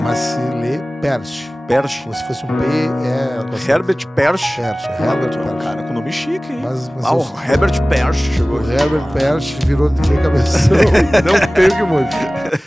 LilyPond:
<<
  \new Staff \with { instrumentName = "Grand piano" } { \time 6/8 \key ees \minor \tempo 4. = 48 << { r2 aes''8 ges''8 | r2 ais''16 aes''16 fis''16 dis''16~ | dis''16 r2 r8. | r2. |
r2 <f'' bes''>16 ges''16 <ees'' bes''>16 des''16 | } \\ { <ees bes ges' des'' f''>2. | <b, b dis' ais' des''>2. | <ees bes f' ges' des''>2. | <des aes bes ces' f' des'' ees''>2. |
<ees bes f' ges' c'' des''>2. | } >> }
  \new Staff \with { instrumentName = "Analog synth pad" } { \time 6/8 \key ees \minor << { r2. | r2. | r2. | <ces f'>2. |
<ges f''>2. | } \\ { r2. | r2. | r2. | <ees des'>2.~ |
<ees des'>2. | } >> }
  \new Staff \with { instrumentName = "Fingered electric bass" } { \clef bass \time 6/8 \key ees \minor r2. | r2. | r2. | des,2~ des,8 des,8 |
ees,2~ ees,8 bes,,8 | }
  \new DrumStaff \with { instrumentName = "Drums" } \drummode { \time 6/8 r4. r4. | r4. r4. | r4. r4. | <hh bd>8 hh8 <hh bd>8 <hh ss>8 hh8 <hh bd>8 |
<hh bd>8 hh8 <hh bd>8 <hh ss>8 hh8 hh8 | }
>>